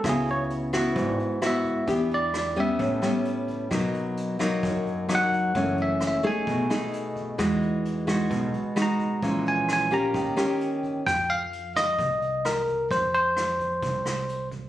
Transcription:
<<
  \new Staff \with { instrumentName = "Tine electric piano" } { \time 4/4 \key e \lydian \tempo 4 = 131 gis'8 cis''8 r2 e''4~ | e''8 d''8 d''8 e''4. r4 | r2. fis''4~ | fis''8 e''8 e''8 gis''4. r4 |
r2. ais''4~ | ais''8 gis''8 gis''8 ais''4. r4 | \key c \phrygian g''8 f''4 ees''4. bes'4 | c''8 c''2. r8 | }
  \new Staff \with { instrumentName = "Nylon-string guitar" } { \time 4/4 \key e \lydian << { <b e' fis'>4. <b e' fis'>4. <b e' fis'>4 | <b d' g'>4. <g b cis'>4 <g b cis'>4. | <fis ais dis'>4. <fis ais dis'>4. <fis ais dis'>4 | <e a cis'>4. <a dis' gis'>4 <a dis' gis'>4. |
<gis dis' fis'>4. <gis dis' fis'>4. <gis dis' fis'>4 | <e gis cis'>4. <ais cis' g'>4 <ais cis' g'>4. | \key c \phrygian r1 | r1 | } \\ { cis2 gis,2 | e2 a,2 | b,2 fis,2 | fis,2 b,2 |
e2 b,2 | ais,2 dis2 | r1 | r1 | } >> }
  \new Staff \with { instrumentName = "Upright bass" } { \clef bass \time 4/4 \key e \lydian cis,2 gis,,8 r4. | e,2 a,,8 r4. | b,,2 fis,8 r4. | fis,,2 b,,8 r4. |
e,2 b,,8 r4. | ais,,2 dis,8 r4. | \key c \phrygian f,2 c,2 | f,2 c,2 | }
  \new DrumStaff \with { instrumentName = "Drums" } \drummode { \time 4/4 <hh bd ss>8 hh8 hh8 <hh bd ss>8 <hh bd>8 hh8 <hh ss>8 <hh bd>8 | <hh bd>8 hh8 <hh ss>8 <hh bd>8 <hh bd>8 <hh ss>8 hh8 <hh bd>8 | <hh bd ss>8 hh8 hh8 <hh bd ss>8 <hh bd>8 hh8 <hh ss>8 <hh bd>8 | <hh bd>8 hh8 <hh ss>8 <hh bd>8 <hh bd>8 <hh ss>8 hh8 <hh bd>8 |
<hh bd ss>8 hh8 hh8 <hh bd ss>8 <hh bd>8 hh8 <hh ss>8 <hh bd>8 | <hh bd>8 hh8 <hh ss>8 <hh bd>8 <hh bd>8 <hh ss>8 hh8 <hh bd>8 | <hh bd ss>8 hh8 hh8 <hh bd ss>8 <hh bd>8 hh8 <hh ss>8 <hh bd>8 | <hh bd>8 hh8 <hh ss>8 <hh bd>8 <hh bd>8 <hh ss>8 hh8 <hh bd>8 | }
>>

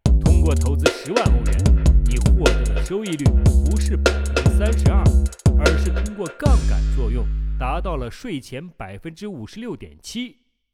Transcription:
<<
  \new Staff \with { instrumentName = "808-style bass" } { \clef bass \time 4/4 \key gis \minor \tempo 4 = 150 gis,,8 dis,4. r4 gis,,8. gis,16 | gis,,8 fis,,8. b,,16 gis,,4. r4 | cis,8 cis,2~ cis,8 cis,4 | cis,8 cis,8 r8 cis,4 b,,8 r4 |
gis,,1 | r1 | }
  \new DrumStaff \with { instrumentName = "Drums" } \drummode { \time 4/4 <hh bd>8 <hho bd>8 hh32 hh32 hh32 hh32 hh8 <hh sn>8 hh16 sn16 \tuplet 3/2 { <hh bd>16 r16 r16 hh16 hh16 hh16 } | <hh bd>8 <hh bd>8 hh32 hh32 hh32 hh32 <hh bd>8 <hh sn>8 hh8 \tuplet 3/2 { hh16 r16 r16 hh16 hh16 hh16 } | <hh bd>8 <hho bd>8 hh32 hh32 hh32 hh32 hh8 <hh sn>8 hh16 sn16 \tuplet 3/2 { <hh bd>16 r16 r16 hh16 hh16 hh16 } | <hh bd>8 <hho bd>8 \tuplet 3/2 { hh16 hh16 hh16 <hh bd>16 r16 r16 } <hh sn>8 hh8 hh8 hh8 |
<cymc bd>4 r4 r4 r4 | r4 r4 r4 r4 | }
>>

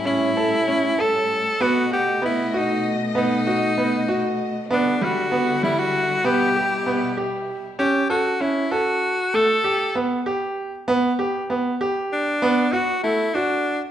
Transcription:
<<
  \new Staff \with { instrumentName = "Alto saxophone" } { \time 5/8 \key g \lydian \tempo 4 = 97 e'4. a'4 | fis'8 g'8 e'8 dis'8 r8 | dis'2 r8 | d'8 fis'4 e'16 fis'8. |
g'4. r4 | g'8 fis'8 e'8 fis'4 | a'4 r4. | r2 d'8~ |
d'8 fis'8 e'8 d'8. r16 | }
  \new Staff \with { instrumentName = "Grand piano" } { \time 5/8 \key g \lydian cis'8 a'8 cis'8 a'4 | b8 fis''8 b8 fis'4 | b8 fis'8 b8 fis'4 | b8 g8 b8 g4 |
b8 g'8 b8 g'4 | cis'8 a'8 cis'8 a'4 | a8 g'8 b8 g'4 | b8 g'8 b8 g'4 |
b8 fis'8 a8 fis'4 | }
  \new Staff \with { instrumentName = "String section" } { \clef bass \time 5/8 \key g \lydian << { cis'2~ cis'8 | dis''2~ dis''8~ | dis''2~ dis''8 | e'2~ e'8~ |
e'2~ e'8 | r2 r8 | r2 r8 | r2 r8 |
r2 r8 | } \\ { <a, g>2~ <a, g>8 | <b, a>2~ <b, a>8~ | <b, a>2~ <b, a>8 | <d g>2~ <d g>8 |
<b, g>2~ <b, g>8 | r2 r8 | r2 r8 | r2 r8 |
r2 r8 | } >> }
>>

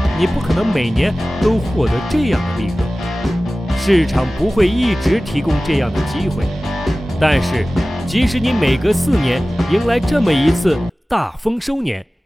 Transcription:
<<
  \new Staff \with { instrumentName = "Distorted electric guitar" } { \clef bass \time 4/4 \key f \major \tempo 4 = 132 <f, c f a c'>2 <f, c f a c'>2 | <bes, f bes d'>2 <bes, f bes d'>2 | <c g c' e'>2 <c g c' e'>2 | <g, d g b d'>2 <g, d g b d'>2 |
<f, c f a c'>2 <f, c f a c'>2 | <bes, f bes d'>2 <bes, f bes d'>2 | }
  \new Staff \with { instrumentName = "Distorted electric guitar" } { \clef bass \time 4/4 \key f \major <f, c f>8 <f, c>8 <f, c f>8 <f, c>8 <f, c>8 <f, c f>8 <f, c>8 <f, c>8 | <bes, f bes>8 <bes, f>8 <bes, f bes>8 <bes, f>8 <bes, f>8 <bes, f bes>8 <bes, f>8 <bes, f>8 | <c g c'>8 <c g>8 <c g c'>8 <c g>8 <c g>8 <c g c'>8 <c g>8 <c g>8 | <g, d g>8 <g, d>8 <g, d g>8 <g, d>8 <g, d>8 <g, d g>8 <g, d>8 <g, d>8 |
<f, c f>8 <f, c>8 <f, c f>8 <f, c>8 <f, c>8 <f, c f>8 <f, c>8 <f, c>8 | <bes, f bes>8 <bes, f>8 <bes, f bes>8 <bes, f>8 <bes, f>8 <bes, f bes>8 <bes, f>8 <bes, f>8 | }
  \new Staff \with { instrumentName = "Picked electric bass" } { \clef bass \time 4/4 \key f \major f,,8 f,,8 f,,4 f,,8 f,,8 c,8 c,8 | bes,,8 f,,8 f,8 bes,,8 bes,,8 bes,,8 bes,,8 bes,,8 | c,8 c,8 c,4 c,8 c,8 g,8 a,,8 | g,,8 d,8 d,8 g,,8 g,,8 g,,8 g,,8 e,,8 |
f,,8 f,,8 f,,4 f,,8 f,,8 c,8 f,,8 | bes,,8 f,,8 f,8 bes,,8 bes,,8 bes,,8 bes,,8 b,,8 | }
  \new DrumStaff \with { instrumentName = "Drums" } \drummode { \time 4/4 <cymc bd>8 hh16 sn16 <hh bd sn>8 hh16 hh16 <hh bd>8 hh8 <hh bd sn>8 hh8 | <hh bd>8 hh8 <hh bd sn>8 hh16 hh16 <hh bd>8 hh8 <hh bd sn>8 hh8 | <hh bd>8 hh8 <hh bd sn>8 hh16 hh16 <hh bd>8 hh8 <hh bd sn>8 hh8 | <hh bd>8 hh8 <hh bd sn>8 hh16 hh16 <hh bd>8 hh8 <hh bd sn>8 hh8 |
<hh bd>8 hh16 sn16 <hh bd sn>8 hh16 hh16 <hh bd>8 hh8 <hh bd sn>8 hh8 | <hh bd>8 hh16 sn16 <hh bd sn>8 hh16 hh16 <hh bd>8 hh8 <hh bd sn>8 hh8 | }
>>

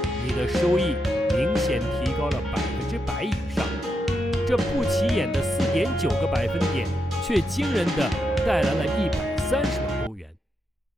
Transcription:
<<
  \new Staff \with { instrumentName = "Soft synth lead" } { \time 4/4 \key des \major \tempo 4 = 119 aes'4 c''4 des''8 c''4 des''8 | bes'4 aes'4 r4. bes'8~ | bes'4 des''4 ees''8 des''4 f''8 | des''4 bes'4 r2 |
c''4 des''4 ees''8 ees''4. | }
  \new Staff \with { instrumentName = "Clean electric guitar" } { \time 4/4 \key des \major r1 | r1 | r1 | r1 |
<des aes ees' f' aes'>8 <ees' f' aes'>8 <aes ees' f' aes'>8 <ees' f' aes'>8 <des aes ees' f' aes'>8 <ees' f' aes'>8 <aes ees' f' aes'>8 <ees' f' aes'>8 | }
  \new Staff \with { instrumentName = "Clean electric guitar" } { \time 4/4 \key des \major <des' aes'>8 <aes f'>4 <aes f'>8 <aes ees'>8 <aes f'>4 <aes f'>8 | <des' aes'>8. <des' bes'>16 <des' aes'>4 <des' aes'>4 <des' bes'>8 <c' aes'>8 | <bes ges'>8 <aes f'>4 <aes f'>8 <ges ees'>8 <aes f'>4 <aes f'>8 | <des' aes'>8. <des' bes'>16 <des' aes'>4 <des' aes'>4 <des' bes'>8 <c' aes'>8 |
<des' aes'>8 <aes f'>4 <aes f'>8 <aes ees'>8 <aes f'>4 <aes f'>8 | }
  \new Staff \with { instrumentName = "Fingered electric bass" } { \clef bass \time 4/4 \key des \major des,8 des,8 ees,8 des,8. r16 des,8 c,8 c,8 | des,8 des,8 des,8 c,8. r16 des,4 r8 | ges,,8 ges,,8 aes,,8 ges,,8. r16 ges,,8 f,,8 f,,8 | ges,,8 ges,,8 ges,,8 f,,8. r16 ges,,4 r8 |
des,8 des,8 ees,8 des,8. r16 des,8 c,8 c,8 | }
  \new DrumStaff \with { instrumentName = "Drums" } \drummode { \time 4/4 <cymc bd>8 <hh bd>8 <hh sn>8 hh8 <hh bd>8 <hh bd>8 <hh sn>8 hh8 | <hh bd>8 <hh bd>8 <hh sn>8 hh8 hh8 <hh bd>8 <hh sn>8 hh8 | <hh bd>8 <hh bd>8 <hh sn>8 <hh sn>8 <hh bd>8 <hh bd>8 <hh sn>8 hh8 | <hh bd>8 <hh bd>8 <hh sn>8 hh8 hh8 <hh bd>8 sn16 sn16 sn16 sn16 |
<hh bd>8 <hh bd>8 <hh sn>8 hh8 <hh bd>8 <hh bd>8 <hh sn>8 hh8 | }
>>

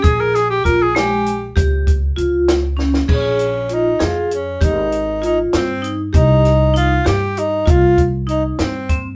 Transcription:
<<
  \new Staff \with { instrumentName = "Tenor saxophone" } { \time 5/8 \key bes \dorian \tempo 4 = 98 aes'16 bes'16 aes'16 g'16 bes'16 aes'16 g'4 | r2 r8 | des'4 ees'8 f'8 des'8 | ees'4 ees'8 c'8. r16 |
ees'4 f'8 g'8 ees'8 | f'8 r8 ees'8 c'8. r16 | }
  \new Staff \with { instrumentName = "Vibraphone" } { \time 5/8 \key bes \dorian aes'4 f'8 aes4 | g'4 f'4 des'8 | aes'4 f'8 aes'4 | g'4 f'4 ees'8 |
g'4 ees'8 g'4 | f'4 ees'4 c'8 | }
  \new Staff \with { instrumentName = "Upright bass" } { \clef bass \time 5/8 \key bes \dorian bes,,4 bes,,4. | des,4 des,4. | bes,,4. f,4 | aes,,4. g,4 |
c,4. g,4 | c,4. g,4 | }
  \new DrumStaff \with { instrumentName = "Drums" } \drummode { \time 5/8 <hh bd>8 <hh sn>8 <hh bd>8 <hh sn>8 hh8 | <hh bd>8 <hh bd>8 hh8 <hh sn>8 sn16 sn16 | <cymc bd>8 hh8 hh8 <hh sn>8 hh8 | <hh bd>8 hh8 hh8 <hh sn>8 hh8 |
<hh bd>8 <hh sn>8 hh8 <hh sn>8 hh8 | <hh bd>8 <hh bd>8 hh8 <hh sn>8 <hh bd>8 | }
>>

